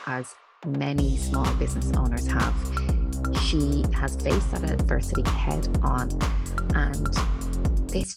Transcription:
0.63 high tom medium
0.75 mid tom medium
0.86 mid tom medium
0.98 4.77 C2 medium
0.98 kick loud
0.98 closed hi-hat medium
0.98 crash loud
1.22 open hi-hat loud
1.34 closed hi-hat medium
1.34 high woodblock medium
1.46 kick loud
1.46 clap loud
1.46 closed hi-hat medium
1.70 open hi-hat medium
1.82 closed hi-hat medium
1.94 kick loud
1.94 closed hi-hat medium
2.05 closed hi-hat soft
2.17 open hi-hat loud
2.29 closed hi-hat medium
2.41 kick loud
2.41 clap loud
2.41 closed hi-hat medium
2.65 open hi-hat medium
2.77 closed hi-hat medium
2.77 high woodblock medium
2.89 kick loud
2.89 closed hi-hat medium
3.13 open hi-hat loud
3.25 closed hi-hat medium
3.25 high woodblock medium
3.36 kick loud
3.36 clap loud
3.36 closed hi-hat medium
3.60 open hi-hat loud
3.72 closed hi-hat medium
3.84 kick loud
3.84 closed hi-hat medium
3.96 closed hi-hat soft
4.08 open hi-hat loud
4.20 closed hi-hat medium
4.32 kick loud
4.32 clap loud
4.32 closed hi-hat medium
4.55 open hi-hat loud
4.67 closed hi-hat medium
4.79 8.04 F1 medium
4.79 kick loud
4.79 closed hi-hat medium
5.03 open hi-hat loud
5.15 closed hi-hat medium
5.15 high woodblock medium
5.27 kick loud
5.27 clap loud
5.27 closed hi-hat medium
5.51 open hi-hat loud
5.63 closed hi-hat soft
5.75 kick loud
5.75 closed hi-hat medium
5.86 closed hi-hat soft
5.98 open hi-hat loud
6.10 closed hi-hat medium
6.22 kick loud
6.22 clap loud
6.22 closed hi-hat medium
6.46 open hi-hat loud
6.58 closed hi-hat medium
6.58 high woodblock medium
6.70 kick loud
6.70 closed hi-hat medium
6.94 open hi-hat loud
7.06 closed hi-hat medium
7.06 high woodblock medium
7.17 kick loud
7.17 clap loud
7.17 closed hi-hat medium
7.41 open hi-hat loud
7.53 closed hi-hat medium
7.65 kick loud
7.65 closed hi-hat medium
7.77 closed hi-hat soft
7.89 open hi-hat loud

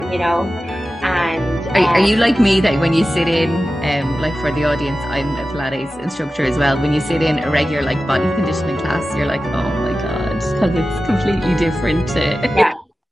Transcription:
0.02 0.23 F#2 medium
0.02 0.23 F#3 medium
0.02 0.23 B3 medium
0.02 0.60 F#5 medium
0.36 0.57 E2 medium
0.36 0.57 E3 medium
0.36 0.57 A3 medium
0.68 0.89 D2 medium
0.68 0.89 D3 medium
0.68 0.90 B3 medium
0.68 0.83 A5 medium
0.85 1.00 G#5 medium
1.02 1.23 C#2 medium
1.02 1.23 C#3 medium
1.02 1.23 C#4 medium
1.02 1.16 F#5 medium
1.19 1.33 E5 medium
1.36 1.57 B1 medium
1.36 1.57 B2 medium
1.36 1.57 D4 medium
1.36 1.57 D5 medium
1.69 1.90 D2 medium
1.69 1.90 D3 medium
1.69 1.90 B3 medium
1.69 1.90 F#5 medium
2.03 2.23 C#2 medium
2.03 2.24 C#3 medium
2.03 2.17 C#4 medium
2.03 2.23 E5 medium
2.20 2.34 D4 medium
2.36 2.56 B1 medium
2.36 2.56 B2 medium
2.36 2.50 E4 medium
2.36 2.56 G5 medium
2.52 2.66 D4 medium
2.68 2.89 C#2 medium
2.68 2.89 C#3 medium
2.68 3.25 C#4 medium
2.68 2.89 F5 medium
3.01 3.22 D#2 medium
3.01 3.22 D#3 medium
3.01 3.16 F#5 medium
3.17 3.32 G#5 medium
3.33 3.55 F#2 medium
3.33 3.55 F#3 medium
3.33 3.55 A#3 medium
3.33 3.93 A#5 medium
3.68 3.89 D2 medium
3.68 3.89 D3 medium
3.68 3.89 B3 medium
4.01 5.50 B1 medium
4.01 5.50 B2 medium
4.01 4.17 D4 medium
4.01 5.50 B5 medium
4.18 4.34 E4 medium
4.35 4.51 F#4 medium
4.53 4.68 E4 medium
4.70 4.86 D4 medium
4.87 5.02 C#4 medium
5.03 5.19 D4 medium
5.21 5.37 E4 medium
5.38 5.60 D4 medium
5.74 5.89 C#4 medium
5.91 6.06 B3 soft
6.08 6.29 D4 medium
6.08 6.66 D5 medium
6.41 6.62 B1 medium
6.41 6.62 B2 medium
6.41 6.57 F#4 medium
6.58 6.73 E4 medium
6.75 6.97 C#2 medium
6.75 6.97 C#3 medium
6.75 6.97 D4 medium
6.75 7.34 F#5 medium
7.09 7.30 D2 medium
7.09 7.30 D3 medium
7.09 7.24 C#4 medium
7.25 7.40 B3 medium
7.42 7.64 E2 medium
7.42 7.64 E3 medium
7.42 7.64 C#4 medium
7.42 8.01 E5 medium
7.77 7.98 C#2 medium
7.77 7.98 C#3 medium
7.77 7.92 D4 medium
7.94 8.08 E4 medium
8.10 8.31 F#2 medium
8.10 8.31 F#3 medium
8.10 8.31 F#4 medium
8.10 9.25 C#5 medium
8.43 8.64 E2 medium
8.43 8.64 E3 medium
8.43 8.58 G4 medium
8.60 8.75 F#4 medium
8.77 8.98 D2 medium
8.77 8.98 D3 medium
8.77 8.98 E4 medium
9.10 9.31 C#2 medium
9.10 9.30 C#3 medium
9.10 9.25 D4 medium
9.27 9.41 C#4 medium
9.44 10.00 B1 medium
9.44 10.01 B2 medium
9.44 9.58 D4 medium
9.44 10.01 D5 medium
9.60 9.74 E4 medium
9.77 9.91 F#4 medium
9.94 10.08 G4 medium
10.10 10.31 A1 medium
10.10 10.30 A2 medium
10.10 10.30 F#4 medium
10.10 10.67 C#5 medium
10.42 10.57 C#2 medium
10.42 10.57 C#3 medium
10.42 10.63 F#4 medium
10.59 10.73 B1 medium
10.59 10.74 B2 medium
10.76 10.96 A1 medium
10.76 10.97 A2 medium
10.76 10.97 G#4 medium
10.76 11.33 F#5 medium
11.08 11.23 G#1 medium
11.08 11.23 G#2 medium
11.08 11.29 A4 medium
11.25 11.40 F#1 medium
11.25 11.40 F#2 medium
11.42 11.63 G#1 medium
11.42 11.63 G#2 medium
11.42 11.63 B4 medium
11.42 12.00 G#5 medium
11.75 11.90 A1 medium
11.75 11.90 A2 medium
11.75 11.96 G#4 medium
11.92 12.07 B1 medium
11.92 12.07 B2 medium
12.08 12.29 C#2 medium
12.08 12.30 C#3 medium
12.08 12.29 C#5 medium
12.08 12.63 F5 medium
12.43 12.57 D2 medium
12.43 12.57 D3 medium
12.43 12.63 B4 medium

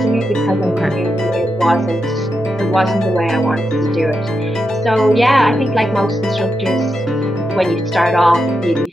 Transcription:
0.00 8.85 A2 medium
0.00 0.11 A3 medium
0.00 0.11 C4 loud
0.00 0.11 C5 medium
0.07 0.25 G3 medium
0.07 0.25 D5 medium
0.21 0.39 B4 medium
0.21 0.39 C5 medium
0.21 0.31 E5 medium
0.34 0.53 D3 medium
0.34 0.53 D4 medium
0.34 0.53 A4 medium
0.34 0.45 B5 medium
0.49 0.67 G3 medium
0.49 0.67 B4 medium
0.63 0.81 D3 medium
0.63 0.81 A4 medium
0.63 0.81 E5 medium
0.77 0.95 G3 medium
0.77 0.95 D5 medium
0.90 1.09 E3 medium
0.90 1.09 D4 medium
0.90 1.09 A4 medium
0.90 1.01 C6 medium
1.05 1.23 A3 medium
1.05 1.23 A4 medium
1.05 1.23 B4 medium
1.18 1.37 G3 medium
1.18 1.37 E5 medium
1.18 1.29 B5 medium
1.32 1.51 A4 medium
1.32 1.51 B4 medium
1.32 1.43 A5 medium
1.47 1.65 B4 medium
1.61 1.79 A3 medium
1.61 1.79 C4 medium
1.61 1.79 C5 medium
1.61 1.71 B5 medium
1.74 1.93 G3 medium
1.74 1.93 D5 medium
1.88 2.07 B4 medium
1.88 2.07 C5 medium
1.88 1.99 E5 medium
2.03 2.21 D3 medium
2.03 2.21 D4 medium
2.03 2.21 A4 medium
2.03 2.13 B5 medium
2.17 2.35 G3 medium
2.17 2.35 B4 medium
2.31 2.49 D3 medium
2.31 2.49 A4 medium
2.31 2.49 E5 medium
2.45 2.63 G3 medium
2.45 2.63 D5 medium
2.59 2.77 E3 medium
2.59 2.77 D4 medium
2.59 2.77 A4 medium
2.59 2.69 C6 medium
2.73 2.91 A3 medium
2.73 2.91 A4 medium
2.73 2.91 B4 medium
2.87 3.05 G3 medium
2.87 3.05 E5 medium
2.87 2.97 B5 medium
3.01 3.19 A4 medium
3.01 3.19 B4 medium
3.01 3.11 A5 medium
3.16 3.33 B4 medium
3.29 3.47 A3 medium
3.29 3.47 C4 medium
3.29 3.47 C5 medium
3.29 3.39 B5 medium
3.43 3.61 G3 medium
3.43 3.61 D5 medium
3.57 3.75 B4 medium
3.57 3.75 C5 medium
3.57 3.67 E5 medium
3.71 3.89 D3 medium
3.71 3.89 D4 medium
3.71 3.89 A4 medium
3.85 4.04 G3 medium
3.85 4.03 B4 medium
3.99 4.18 D3 medium
3.99 4.17 A4 medium
3.99 4.17 E5 medium
4.13 4.31 G3 medium
4.13 4.31 D5 medium
4.27 4.45 E3 medium
4.27 4.45 D4 medium
4.27 4.45 A4 medium
4.27 4.37 C6 medium
4.41 4.59 A4 medium
4.41 4.60 B4 medium
4.55 4.73 G3 medium
4.55 4.73 E5 medium
4.55 4.66 B5 medium
4.69 4.87 A4 medium
4.69 4.87 B4 medium
4.69 4.79 A5 medium
4.83 5.01 B4 medium
4.96 5.15 A3 medium
4.96 5.15 C4 medium
4.96 5.15 C5 medium
4.96 5.08 B5 medium
5.11 5.29 G3 medium
5.11 5.29 D5 medium
5.25 5.43 B4 medium
5.25 5.43 C5 medium
5.25 5.36 E5 medium
5.39 5.57 D3 medium
5.39 5.57 D4 medium
5.39 5.57 A4 medium
5.53 5.71 G3 medium
5.53 5.71 B4 medium
5.66 5.86 D3 medium
5.66 5.85 A4 medium
5.66 5.85 E5 medium
5.81 6.00 G3 medium
5.81 5.99 D5 medium
5.95 6.13 E3 medium
5.95 6.14 D4 medium
5.95 6.13 A4 medium
5.95 6.06 C6 medium
6.09 6.27 A4 medium
6.09 6.28 B4 medium
6.23 6.41 G3 medium
6.23 6.42 E5 medium
6.23 6.34 B5 medium
6.37 6.56 A4 medium
6.37 6.56 B4 medium
6.37 6.48 A5 medium
6.52 6.70 B4 medium
6.65 6.84 A3 medium
6.65 6.84 C4 medium
6.65 6.84 C5 medium
6.65 6.76 B5 medium
6.79 6.98 G3 medium
6.79 6.98 D5 medium
6.93 7.12 B4 medium
6.93 7.12 C5 medium
6.93 7.04 E5 medium
7.07 7.25 D3 medium
7.07 7.26 D4 medium
7.07 7.26 A4 medium
7.21 7.40 G3 medium
7.21 7.40 B4 medium
7.36 7.54 D3 medium
7.36 7.54 A4 medium
7.36 7.54 E5 medium
7.50 7.68 G3 medium
7.50 7.68 D5 medium
7.64 7.82 E3 medium
7.64 7.82 D4 medium
7.64 7.82 A4 medium
7.64 7.74 C6 medium
7.78 7.96 A4 medium
7.78 7.96 B4 medium
7.92 8.10 E5 loud
7.92 8.02 B5 medium
8.06 8.24 A4 medium
8.06 8.24 B4 medium
8.06 8.16 A5 medium
8.21 8.38 B4 medium
8.34 8.52 A3 medium
8.34 8.52 C4 medium
8.34 8.52 C5 medium
8.34 8.44 B5 medium
8.47 8.66 G3 medium
8.47 8.66 D5 medium
8.62 8.80 B4 medium
8.62 8.80 C5 medium
8.62 8.72 E5 medium
8.75 8.85 D3 medium
8.75 8.85 D4 medium
8.75 8.85 A4 medium

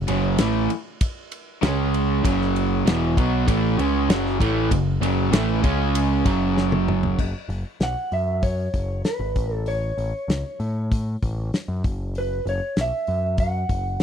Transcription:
0.07 0.37 F#1 medium
0.07 0.37 F#2 medium
0.07 0.38 C#3 medium
0.07 0.38 F#3 medium
0.07 ride medium
0.38 0.67 A1 medium
0.38 0.69 A2 medium
0.38 0.69 E3 medium
0.38 0.69 A3 medium
0.38 snare loud
0.38 ride loud
0.70 ride medium
1.01 kick loud
1.01 ride loud
1.32 ride medium
1.62 2.20 C#2 loud
1.62 2.23 C#3 medium
1.62 2.23 G#3 medium
1.62 2.23 C#4 medium
1.62 snare loud
1.62 ride medium
1.94 ride medium
2.24 2.82 F#1 loud
2.24 2.85 F#2 medium
2.24 2.85 C#3 loud
2.24 2.85 F#3 loud
2.24 kick loud
2.24 ride medium
2.41 snare soft
2.56 ride medium
2.86 3.14 E1 medium
2.86 3.16 E2 medium
2.86 3.16 B2 medium
2.86 3.17 E3 loud
2.86 snare loud
2.86 ride medium
3.17 3.45 B1 loud
3.17 3.47 B2 loud
3.17 3.47 F#3 loud
3.17 3.47 B3 loud
3.17 kick medium
3.17 ride medium
3.47 3.76 A1 medium
3.47 3.77 A2 medium
3.47 3.77 E3 medium
3.47 3.78 A3 medium
3.47 kick loud
3.47 ride medium
3.78 4.07 C#2 medium
3.78 4.08 C#3 medium
3.78 4.09 G#3 medium
3.78 4.09 C#4 loud
3.78 ride medium
4.09 4.38 F#1 loud
4.09 4.39 F#2 medium
4.09 4.39 C#3 medium
4.09 4.40 F#3 medium
4.09 snare loud
4.09 ride medium
4.26 snare soft
4.40 4.69 A1 medium
4.40 4.70 A2 medium
4.40 4.70 E3 loud
4.40 4.70 A3 loud
4.40 kick loud
4.40 ride medium
4.71 5.00 F#1 medium
4.71 4.96 F#2 medium
4.71 4.96 C#3 medium
4.71 kick medium
4.71 ride medium
5.00 5.30 F#1 medium
5.00 5.32 F#2 medium
5.00 5.30 C#3 medium
5.00 5.31 F#3 medium
5.00 ride medium
5.31 5.61 A1 medium
5.31 5.61 A2 medium
5.31 5.62 E3 medium
5.31 5.62 A3 medium
5.31 snare loud
5.31 ride loud
5.62 6.22 C#2 medium
5.62 6.24 C#3 medium
5.62 6.24 G#3 medium
5.62 6.24 C#4 loud
5.62 kick loud
5.62 ride medium
5.95 ride loud
6.25 7.15 F#1 medium
6.25 7.17 F#2 medium
6.25 7.18 C#3 medium
6.25 7.18 F#3 loud
6.25 kick loud
6.25 ride medium
6.57 snare medium
6.72 high tom medium
6.88 mid tom medium
7.03 floor tom medium
7.19 7.33 F#1 medium
7.19 kick medium
7.19 crash medium
7.48 7.63 F#1 medium
7.48 open hi-hat soft
7.80 7.94 B1 medium
7.80 8.14 F#5 medium
7.80 snare medium
7.80 open hi-hat medium
8.12 8.67 F#2 medium
8.12 8.42 E5 medium
8.12 open hi-hat soft
8.42 9.05 C#5 medium
8.42 kick loud
8.42 open hi-hat medium
8.74 9.02 F#1 medium
8.74 kick medium
8.74 open hi-hat soft
9.05 9.54 B4 medium
9.05 snare medium
9.05 open hi-hat medium
9.19 9.34 G#1 medium
9.35 9.91 A1 medium
9.35 kick medium
9.35 open hi-hat soft
9.54 9.69 A4 medium
9.66 10.88 C#5 medium
9.66 open hi-hat medium
9.97 10.12 A1 medium
9.97 open hi-hat soft
10.28 10.42 C#2 medium
10.28 snare loud
10.28 open hi-hat medium
10.60 11.15 A2 medium
10.60 open hi-hat soft
10.92 kick loud
10.92 open hi-hat medium
11.22 11.50 A1 medium
11.22 kick medium
11.22 open hi-hat soft
11.54 snare medium
11.54 open hi-hat medium
11.68 11.82 F#2 medium
11.84 12.39 F#1 medium
11.84 kick medium
11.84 open hi-hat soft
12.15 12.49 B4 medium
12.15 open hi-hat medium
12.45 12.60 F#1 medium
12.45 12.79 C#5 medium
12.45 open hi-hat soft
12.77 12.91 B1 medium
12.77 snare medium
12.77 open hi-hat medium
12.81 13.39 E5 medium
13.07 13.63 F#2 medium
13.07 open hi-hat soft
13.38 14.03 F#5 medium
13.38 kick loud
13.38 open hi-hat medium
13.69 13.97 F#1 medium
13.69 kick medium
13.69 open hi-hat soft
14.00 open hi-hat medium

